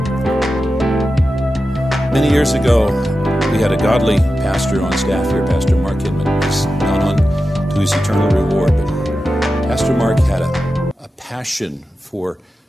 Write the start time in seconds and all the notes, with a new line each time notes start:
Already playing: C3 F3 A3 C4 E4 G4 C5
0.05 C2, closed hi-hat
0.25 C2 A3 C4 E4 G4, closed hi-hat
0.43 clap, closed hi-hat
0.63 closed hi-hat
0.80 C2 A3 C4 E4 G4 E5, closed hi-hat
1.00 closed hi-hat
1.17 G3 B3, kick, closed hi-hat
1.38 closed hi-hat
1.55 C2, closed hi-hat
1.76 C2, closed hi-hat
1.93 clap, closed hi-hat
2.12 B3 D4 E4 G4, closed hi-hat
2.30 C2, kick, closed hi-hat
2.50 closed hi-hat
2.67 D5, kick, closed hi-hat
2.88 C2 B4, closed hi-hat
3.05 G1, closed hi-hat
3.24 G1 B3 D4 E4 G4, closed hi-hat
3.42 C5, clap, closed hi-hat
3.62 D5, closed hi-hat
3.79 C2 B3 D4 E4 G4, closed hi-hat
4.00 closed hi-hat
4.17 E5, kick, closed hi-hat
4.37 closed hi-hat
4.55 C2, clap, closed hi-hat
4.75 C2, closed hi-hat
4.93 B4, clap, closed hi-hat
5.11 B3 D4 E4 G4, closed hi-hat
5.30 C2, closed hi-hat
5.50 kick, closed hi-hat
5.67 kick, closed hi-hat
5.88 C2, closed hi-hat
6.05 G1, closed hi-hat
6.25 G1 B3 D4 E4 G4, closed hi-hat
6.43 clap, closed hi-hat
6.63 G1, closed hi-hat
6.80 C2 B3 D4 E4 G4 E5, closed hi-hat
7.00 G1, closed hi-hat
7.17 B2 D3 F4 D5, kick, closed hi-hat
7.38 closed hi-hat
7.55 G1, closed hi-hat
7.76 G1, closed hi-hat
7.93 clap, closed hi-hat
8.12 B2 D4 F4 A4, closed hi-hat
8.30 G1, kick, closed hi-hat
8.51 closed hi-hat
8.68 B4, kick, closed hi-hat
8.88 G1 C5, closed hi-hat
9.05 D2, closed hi-hat
9.24 D2 B3 D4 F4 A4, closed hi-hat
9.43 D5, clap, closed hi-hat
9.63 E5, closed hi-hat
9.79 F1 E3 F3 A3 C4 E4 G4, closed hi-hat
10.00 closed hi-hat
10.18 C5, kick, closed hi-hat
10.38 C5, closed hi-hat
10.55 F1, clap, closed hi-hat
10.75 F1, closed hi-hat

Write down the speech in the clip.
Many years ago, we had a godly pastor on staff here, Pastor Mark Hinman. He's gone on to his eternal reward, but Pastor Mark had a, a passion for